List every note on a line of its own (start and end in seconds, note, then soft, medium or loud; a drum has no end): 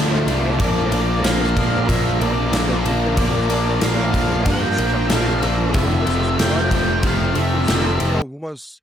0.00 0.25 D2 medium
0.00 0.58 D3 medium
0.00 0.30 F3 medium
0.00 0.29 A3 medium
0.00 0.27 D4 medium
0.27 0.57 C2 medium
0.27 0.61 A3 medium
0.27 0.62 D4 medium
0.27 ride medium
0.31 0.60 F3 medium
0.59 0.90 A#1 medium
0.59 1.23 A#2 medium
0.59 0.94 F3 medium
0.59 0.92 A#3 medium
0.59 0.91 D4 medium
0.59 1.26 D5 medium
0.59 kick loud
0.59 ride medium
0.91 1.22 A#1 medium
0.91 1.24 F3 medium
0.91 1.25 A#3 medium
0.91 1.26 D4 medium
0.91 ride medium
1.23 1.54 A#1 medium
1.23 1.87 A#2 medium
1.23 1.59 F3 medium
1.23 1.57 A#3 medium
1.23 1.56 D4 medium
1.23 1.89 F5 medium
1.23 snare loud
1.23 ride medium
1.56 1.87 A#1 medium
1.56 1.88 F3 medium
1.56 1.87 A#3 medium
1.56 1.89 D4 medium
1.56 kick medium
1.56 ride medium
1.87 2.19 A#1 medium
1.87 2.50 A#2 medium
1.87 2.21 F3 loud
1.87 2.19 A#3 loud
1.87 2.18 D4 loud
1.87 2.22 E5 medium
1.87 kick loud
1.87 ride medium
2.19 2.51 A#1 medium
2.19 2.52 F3 medium
2.19 2.51 A#3 medium
2.19 2.52 D4 medium
2.19 ride medium
2.23 2.83 D5 medium
2.51 2.83 A#1 medium
2.51 3.15 A#2 medium
2.51 2.87 F3 medium
2.51 2.84 A#3 medium
2.51 2.83 D4 medium
2.51 snare loud
2.51 ride loud
2.84 3.15 A#1 medium
2.84 3.16 F3 medium
2.84 3.17 A#3 medium
2.84 3.18 D4 medium
2.84 ride medium
3.16 3.78 A#1 medium
3.16 3.78 A#2 loud
3.16 3.50 F3 medium
3.16 3.48 A#3 medium
3.16 3.47 D4 medium
3.16 3.84 D5 medium
3.16 kick loud
3.16 ride medium
3.48 3.80 F3 medium
3.48 3.80 A#3 medium
3.48 3.81 D4 medium
3.48 ride medium
3.79 4.12 A#1 medium
3.79 4.42 A#2 medium
3.79 4.14 F3 medium
3.79 4.12 A#3 medium
3.79 4.10 D4 medium
3.79 4.45 F5 medium
3.79 snare loud
3.79 ride loud
4.11 4.44 A#1 medium
4.11 4.45 F3 medium
4.11 4.44 A#3 medium
4.11 4.46 D4 medium
4.11 kick medium
4.11 ride medium
4.43 4.76 G2 medium
4.43 5.08 A#2 medium
4.43 4.78 F3 loud
4.43 4.76 A#3 loud
4.43 4.74 D4 loud
4.43 5.08 G5 loud
4.43 kick loud
4.43 ride loud
4.75 5.09 A#1 medium
4.75 5.10 F3 medium
4.75 5.10 A#3 medium
4.75 5.11 D4 medium
4.75 ride medium
5.08 5.41 A#1 medium
5.08 5.72 A#2 medium
5.08 5.43 F3 medium
5.08 5.42 A#3 medium
5.08 5.42 F5 loud
5.08 snare loud
5.08 ride medium
5.12 5.40 D4 medium
5.41 5.73 A#1 medium
5.41 5.74 F3 medium
5.41 5.73 A#3 medium
5.41 5.72 D4 medium
5.41 5.54 E5 loud
5.41 ride medium
5.73 6.05 F1 loud
5.73 7.02 F2 medium
5.73 6.37 C3 medium
5.73 6.07 F3 medium
5.73 6.06 A3 loud
5.73 6.04 C4 medium
5.73 6.39 E5 medium
5.73 kick loud
5.73 ride medium
6.05 6.37 F1 medium
6.05 6.39 F3 medium
6.05 6.40 A3 medium
6.05 6.41 C4 medium
6.05 ride medium
6.38 6.69 F1 medium
6.38 7.02 C3 medium
6.38 6.72 F3 medium
6.38 6.71 A3 medium
6.38 6.70 C4 medium
6.38 7.05 G5 medium
6.38 snare loud
6.38 ride loud
6.70 7.01 F1 medium
6.70 7.03 F3 medium
6.70 7.04 A3 medium
6.70 7.04 C4 medium
6.70 kick medium
6.70 ride medium
7.03 7.33 F1 medium
7.03 7.67 F2 loud
7.03 7.65 C3 medium
7.03 7.36 F3 medium
7.03 7.34 A3 loud
7.03 7.32 C4 loud
7.03 7.38 F5 medium
7.03 kick loud
7.03 ride medium
7.34 7.66 F1 loud
7.34 7.67 F3 medium
7.34 7.67 A3 medium
7.34 7.68 C4 medium
7.34 ride medium
7.38 7.97 E5 medium
7.66 7.98 F1 loud
7.66 8.22 C3 medium
7.66 7.99 F3 medium
7.66 7.98 A3 medium
7.66 7.96 C4 medium
7.66 snare loud
7.66 ride medium
7.97 8.22 F1 medium
7.97 8.22 F3 medium
7.97 8.22 A3 medium
7.97 8.22 C4 medium
7.97 ride medium